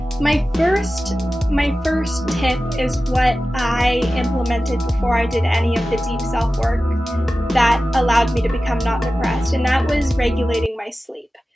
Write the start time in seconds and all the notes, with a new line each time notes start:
Already playing: E1 E3 B3 E4 E5
0.11 closed hi-hat
0.33 kick, closed hi-hat
0.54 B1, snare, closed hi-hat
0.76 closed hi-hat
0.98 closed hi-hat
1.20 closed hi-hat
1.32 closed hi-hat
1.41 kick, closed hi-hat
1.85 B1, closed hi-hat
2.07 closed hi-hat
2.28 snare, closed hi-hat
2.50 E1, closed hi-hat
2.72 closed hi-hat
2.94 kick, closed hi-hat
3.06 closed hi-hat
3.15 E1, kick, closed hi-hat
3.59 closed hi-hat
3.81 kick, closed hi-hat
4.02 B1, snare, closed hi-hat
4.24 closed hi-hat
4.46 closed hi-hat
4.68 closed hi-hat
4.80 closed hi-hat
4.89 kick, closed hi-hat
5.33 E2, closed hi-hat
5.54 closed hi-hat
5.76 F#1, snare, closed hi-hat
5.98 closed hi-hat
6.20 closed hi-hat
6.41 kick, closed hi-hat
6.54 closed hi-hat
6.63 D2, kick, closed hi-hat
7.07 closed hi-hat
7.28 kick, cross-stick, closed hi-hat
7.50 A1, snare, closed hi-hat
7.72 closed hi-hat
7.93 closed hi-hat
8.15 closed hi-hat
8.28 closed hi-hat
8.37 kick, closed hi-hat
8.50 cross-stick
8.80 A1, closed hi-hat
9.02 cross-stick, closed hi-hat
9.24 snare, closed hi-hat
9.46 D2, closed hi-hat
9.67 closed hi-hat
9.80 cross-stick
9.89 kick, cross-stick, closed hi-hat
10.01 closed hi-hat
10.11 D2, kick, closed hi-hat
10.54 closed hi-hat